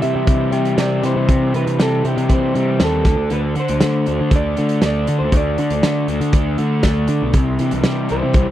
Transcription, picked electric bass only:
0.03 C3
0.15 C3
0.27 C3
0.52 C3
0.77 C3
1.03 C3
1.16 C3
1.29 C3
1.54 C3
1.67 C3
1.80 C3
2.05 C3
2.17 C3
2.30 C3
2.55 C3
2.81 D#2
3.05 D2
3.18 D2
3.32 D2
3.56 D3
3.69 D2
3.83 D3
4.08 D2
4.21 D3
4.31 D2
4.58 D3
4.83 D2
5.08 D3
5.21 D2
5.33 D2
5.58 D3
5.71 D2
5.83 D3
6.08 D2
6.20 D3
6.33 D2
6.58 D3
6.83 D2
7.08 D3
7.22 B1
7.34 C2
7.60 C3
7.72 C2
7.85 C3
8.11 C2
8.23 C3
8.34 C2

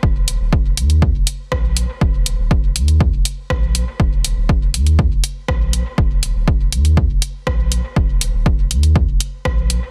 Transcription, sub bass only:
0.03 D#1
0.40 D#1
0.77 D#2
1.15 D#1
1.52 A#1
2.01 D#1
2.39 D#1
2.76 D#2
3.13 D#1
3.50 A#1
4.00 D#1
4.37 D#1
4.74 D#2
5.11 D#1
5.48 A#1
5.98 D#1
6.35 D#1
6.72 D#2
7.10 D#1
7.47 A#1
7.96 D#1
8.34 D#1
8.71 D#2
9.08 D#1
9.45 A#1

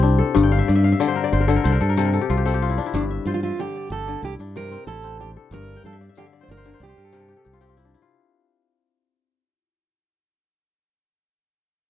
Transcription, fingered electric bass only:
Already playing: C2
0.36 G1
0.69 G2
1.33 G1
1.65 C2
1.81 G2
2.30 C2
2.94 G1
3.25 G2
3.90 G1
4.23 C2
4.39 G2
4.87 A1
5.51 G1
5.84 G2
6.48 G1
6.80 C2
6.97 G2
7.46 C2

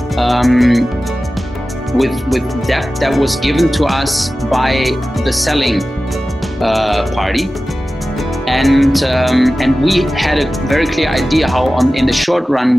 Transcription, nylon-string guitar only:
0.10 D4 F#4 A4 C#5
0.59 D4 F#4 A4 C#5
1.02 D4 F#4
1.07 A4 C#5
2.61 D4 F#4 A4 C#5
3.11 D4 F#4 A4 C#5
3.55 D4 F#4
3.60 A4 C#5
5.14 D4 F#4 A4 C#5
5.64 D4 F#4 A4 C#5
6.07 D4 F#4
6.12 A4 C#5
6.88 D4 F#4
6.93 A4 C#5
7.66 D4 F#4 G#4 B4
8.16 D4 F#4 G#4 B4
8.60 D4 F#4
8.65 G#4 B4
10.20 D4 F#4 G#4 B4
10.69 D4 F#4 G#4 B4
11.13 D4 F#4
11.18 G#4 B4

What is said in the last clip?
um, with with debt that was given to us by the selling uh, party, and um, and we had a very clear idea how on in the short run